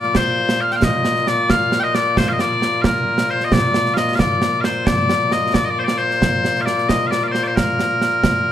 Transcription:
0.00 8.52 A#2 medium
0.00 8.52 A#3 medium
0.00 8.52 F4 medium
0.00 0.16 D5 medium
0.15 0.61 C5 medium
0.15 concert bass drum medium
0.15 snare medium
0.49 snare medium
0.61 0.72 F5 medium
0.71 0.76 G5 medium
0.71 snare soft
0.76 0.83 F5 medium
0.82 1.28 D#5 medium
0.82 concert bass drum medium
0.82 snare medium
1.05 snare medium
1.16 snare soft
1.27 1.50 D5 loud
1.27 snare medium
1.50 1.80 F5 loud
1.50 concert bass drum soft
1.50 snare medium
1.72 snare medium
1.80 1.95 D#5 loud
1.80 1.83 G5 loud
1.95 2.18 D5 loud
1.95 snare medium
2.17 2.29 C5 loud
2.17 concert bass drum medium
2.17 snare loud
2.29 2.33 F5 medium
2.33 2.40 D#5 medium
2.39 2.82 D5 loud
2.39 snare medium
2.62 snare medium
2.82 3.30 A#4 medium
2.82 2.85 F5 medium
2.82 concert bass drum medium
2.82 snare loud
3.18 snare medium
3.30 3.45 C5 medium
3.40 snare soft
3.45 3.53 D#5 medium
3.52 3.94 D5 loud
3.52 concert bass drum medium
3.52 snare medium
3.74 snare medium
3.86 snare soft
3.94 4.15 D#5 medium
3.94 3.97 F5 medium
3.94 snare medium
4.08 snare soft
4.15 4.20 F5 medium
4.15 concert bass drum medium
4.15 snare loud
4.20 4.61 D5 medium
4.42 snare medium
4.61 4.87 C5 medium
4.61 4.65 F5 medium
4.61 snare medium
4.87 5.32 D5 loud
4.87 concert bass drum medium
4.87 snare loud
5.09 snare medium
5.32 5.54 D#5 medium
5.32 snare medium
5.54 5.64 D5 medium
5.54 concert bass drum medium
5.54 snare loud
5.64 5.70 D#5 medium
5.70 5.79 D5 medium
5.79 5.84 C5 medium
5.84 5.98 D5 medium
5.84 snare medium
5.98 6.61 C5 medium
6.11 snare soft
6.22 concert bass drum medium
6.22 snare medium
6.45 snare medium
6.56 snare soft
6.61 6.65 F5 medium
6.65 6.89 D5 medium
6.65 snare medium
6.78 snare soft
6.89 7.07 D#5 medium
6.89 concert bass drum soft
6.89 snare medium
7.07 7.23 D5 medium
7.07 7.11 F5 medium
7.12 snare medium
7.23 7.28 F5 medium
7.28 7.32 D5 medium
7.32 7.44 C5 medium
7.32 snare medium
7.44 7.55 C5 medium
7.44 7.47 D5 medium
7.55 8.52 A#4 medium
7.55 concert bass drum medium
7.55 snare medium
7.79 snare medium
8.02 snare medium
8.24 concert bass drum medium
8.24 snare loud

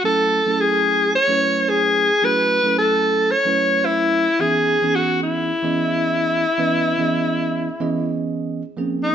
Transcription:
0.04 0.39 F#3 medium
0.04 0.40 A3 medium
0.04 0.40 C#4 medium
0.04 0.40 E4 medium
0.04 0.62 A4 loud
0.04 0.40 A4 medium
0.46 1.15 F#3 medium
0.46 1.15 A3 medium
0.46 1.15 C#4 medium
0.46 1.16 E4 medium
0.46 1.16 G#4 medium
0.60 1.15 G#4 medium
1.15 1.71 C#5 loud
1.27 2.08 F#3 medium
1.27 2.09 A3 medium
1.27 2.09 C#4 medium
1.27 2.09 E4 medium
1.27 2.10 B4 medium
1.70 2.26 G#4 medium
2.22 2.57 F#3 medium
2.22 2.58 A3 medium
2.22 2.58 C#4 medium
2.22 2.58 E4 medium
2.22 2.58 F#4 medium
2.22 2.78 B4 loud
2.63 3.32 F#3 medium
2.63 3.32 A3 medium
2.63 3.33 C#4 medium
2.63 3.33 E4 medium
2.63 3.33 A4 medium
2.78 3.33 A4 medium
3.31 3.87 C#5 medium
3.45 4.26 F#3 medium
3.45 4.26 A3 medium
3.45 4.27 C#4 medium
3.45 4.27 E4 medium
3.45 4.27 B4 medium
3.85 4.42 E4 medium
4.39 4.75 E3 medium
4.39 4.75 B3 medium
4.39 4.76 C#4 medium
4.39 4.76 D#4 medium
4.39 4.97 G#4 medium
4.39 4.76 G#4 medium
4.82 5.50 E3 medium
4.82 5.51 B3 medium
4.82 5.51 C#4 medium
4.82 5.51 D#4 medium
4.82 5.51 G#4 medium
4.95 5.22 F#4 medium
5.23 8.18 E4 medium
5.63 6.44 E3 medium
5.63 6.44 B3 medium
5.63 6.44 C#4 medium
5.63 6.45 G#4 medium
5.63 6.44 D#5 medium
6.58 6.93 E3 medium
6.58 6.93 B3 medium
6.58 6.93 C#4 medium
6.58 6.94 B4 medium
6.58 6.93 D#5 medium
6.98 7.67 E3 medium
6.98 7.68 B3 medium
6.98 7.68 C#4 medium
6.98 7.68 G#4 medium
6.98 7.68 D#5 medium
7.80 8.61 E3 medium
7.80 8.61 B3 medium
7.80 8.61 C#4 medium
7.80 8.62 G#4 medium
7.80 8.62 D#5 medium
8.77 9.15 F3 medium
8.77 9.15 A#3 medium
8.77 9.15 C4 medium
8.77 9.15 C#4 medium
8.77 9.15 G#4 medium
9.03 9.15 D#4 medium

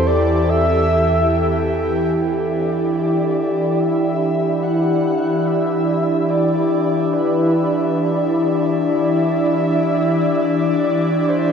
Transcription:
0.00 2.09 E2 medium
0.00 2.22 E3 medium
0.00 11.52 E3 medium
0.00 2.15 C4 medium
0.00 11.52 E4 medium
0.00 11.52 G4 medium
0.00 3.85 A4 medium
0.07 0.51 D5 medium
0.49 1.73 E5 loud
2.15 3.82 D5 loud
2.53 11.52 D4 medium
2.94 11.52 D5 medium
3.80 4.64 E5 loud
4.63 5.48 F#5 loud
5.46 6.31 E5 loud
6.30 7.14 D5 loud
7.13 8.39 B4 medium
8.80 10.46 E5 medium
10.45 11.30 D5 loud
11.28 11.52 C5 loud

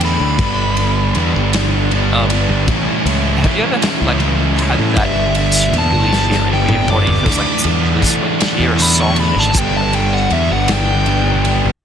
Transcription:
0.00 0.16 E2 medium
0.00 0.36 D3 medium
0.00 0.38 E3 medium
0.00 0.41 A3 medium
0.00 0.37 D4 medium
0.00 ride medium
0.05 1.52 B5 loud
0.20 0.38 D2 medium
0.39 1.11 G1 loud
0.39 1.15 G2 medium
0.39 1.14 D3 loud
0.39 0.81 G3 medium
0.39 0.79 B3 loud
0.39 kick loud
0.39 ride loud
0.43 0.77 D4 loud
0.77 1.17 B3 medium
0.77 1.18 D4 medium
0.77 ride medium
0.81 1.17 G3 medium
1.15 1.34 E2 medium
1.15 1.90 D3 loud
1.15 1.57 G3 medium
1.15 1.54 B3 medium
1.15 ride medium
1.19 1.53 D4 medium
1.35 2.45 G1 medium
1.53 1.93 B3 medium
1.53 1.94 D4 medium
1.53 snare loud
1.53 ride loud
1.57 1.92 G3 medium
1.91 2.66 D3 medium
1.91 2.33 G3 medium
1.91 2.31 B3 medium
1.91 2.29 D4 medium
1.91 ride medium
2.30 2.70 G3 medium
2.30 2.67 B3 medium
2.30 2.66 D4 medium
2.30 ride medium
2.49 2.67 G1 loud
2.67 2.86 A1 loud
2.67 3.44 A2 loud
2.67 3.44 E3 loud
2.67 3.07 G3 loud
2.67 3.10 A3 loud
2.67 3.08 C#4 loud
2.67 kick loud
2.67 ride loud
2.72 3.05 E4 loud
3.05 3.42 C#2 loud
3.05 3.44 G3 medium
3.05 3.47 C#4 medium
3.05 3.48 E4 medium
3.05 ride medium
3.11 3.46 A3 medium
3.44 4.20 E3 medium
3.44 3.82 G3 medium
3.44 3.85 A3 loud
3.44 3.83 C#4 medium
3.44 kick medium
3.44 ride medium
3.49 3.81 E4 medium
3.82 4.19 G3 medium
3.82 4.22 A3 medium
3.82 4.22 C#4 medium
3.82 4.23 E4 medium
3.82 snare loud
3.82 ride loud
4.01 4.74 C#2 medium
4.20 4.95 E3 medium
4.20 4.58 G3 medium
4.20 4.62 A3 medium
4.20 4.60 C#4 medium
4.20 ride medium
4.24 4.58 E4 medium
4.59 4.95 G3 medium
4.59 4.96 C#4 medium
4.59 4.95 E4 medium
4.59 ride medium
4.63 4.99 A3 medium
4.79 4.96 A2 medium
4.97 5.69 G1 loud
4.97 5.73 G2 loud
4.97 5.73 D3 medium
4.97 5.38 G3 loud
4.97 5.37 B3 loud
4.97 5.36 E5 medium
4.97 kick loud
4.97 ride loud
5.01 5.35 D4 loud
5.35 5.75 B3 medium
5.35 5.77 D4 medium
5.35 5.73 E5 medium
5.35 ride loud
5.40 5.74 G3 medium
5.73 5.91 E2 medium
5.73 6.48 D3 medium
5.73 6.14 G3 medium
5.73 6.12 B3 medium
5.73 ride medium
5.77 6.11 D4 medium
5.77 6.50 A5 medium
5.92 7.03 G1 medium
6.12 6.50 G3 medium
6.12 6.51 B3 medium
6.12 6.53 D4 medium
6.12 snare medium
6.31 snare medium
6.50 7.23 D3 medium
6.50 6.90 G3 medium
6.50 6.89 B3 medium
6.50 6.87 D4 medium
6.54 6.89 G5 medium
6.69 mid tom medium
6.88 7.25 G3 medium
6.88 7.25 B3 medium
6.88 7.29 D4 medium
6.88 8.37 D6 medium
6.88 mid tom loud
7.07 7.25 G1 medium
7.07 floor tom loud
7.26 7.44 D2 medium
7.26 8.01 D3 loud
7.26 7.66 E3 loud
7.26 7.65 A3 loud
7.26 7.63 D4 loud
7.26 kick loud
7.26 crash loud
7.64 8.00 E2 loud
7.64 8.03 E3 medium
7.64 8.04 A3 medium
7.64 8.06 D4 medium
7.64 ride medium
8.02 8.77 D3 medium
8.02 8.43 E3 medium
8.02 8.42 A3 medium
8.02 8.39 D4 medium
8.02 kick medium
8.02 ride medium
8.40 8.79 E3 medium
8.40 8.81 A3 medium
8.40 8.81 D4 medium
8.40 snare loud
8.40 ride loud
8.60 9.32 E2 medium
8.78 9.52 D3 medium
8.78 9.19 E3 medium
8.78 9.18 A3 medium
8.78 9.15 D4 medium
8.78 9.00 B5 loud
8.78 ride medium
9.00 9.17 C#6 medium
9.16 9.54 E3 medium
9.16 9.57 A3 medium
9.16 9.52 D4 medium
9.16 9.39 B5 medium
9.16 ride medium
9.36 9.54 G#1 medium
9.36 9.58 A5 medium
9.54 10.27 G1 loud
9.54 10.30 G2 medium
9.54 10.30 D3 loud
9.54 9.96 G3 loud
9.54 9.94 B3 loud
9.54 9.91 D4 loud
9.54 kick loud
9.54 ride loud
9.58 9.75 G5 medium
9.77 9.94 A5 loud
9.93 10.32 G3 medium
9.93 10.32 B3 medium
9.93 10.34 D4 medium
9.93 10.12 G5 loud
9.93 ride medium
10.14 10.33 F#5 loud
10.30 10.49 E2 medium
10.30 11.06 D3 medium
10.30 10.71 G3 medium
10.30 10.70 B3 medium
10.30 10.50 E5 loud
10.30 ride medium
10.35 10.68 D4 medium
10.50 11.60 G1 medium
10.50 10.72 F#5 loud
10.68 11.08 B3 medium
10.68 11.09 D4 medium
10.68 11.72 G5 loud
10.68 snare loud
10.68 ride loud
10.73 11.07 G3 medium
11.06 11.72 D3 medium
11.06 11.47 G3 medium
11.06 11.46 B3 medium
11.06 ride medium
11.11 11.44 D4 medium
11.45 11.72 G3 medium
11.45 11.72 B3 medium
11.45 11.72 D4 medium
11.45 ride medium
11.65 11.72 G1 medium

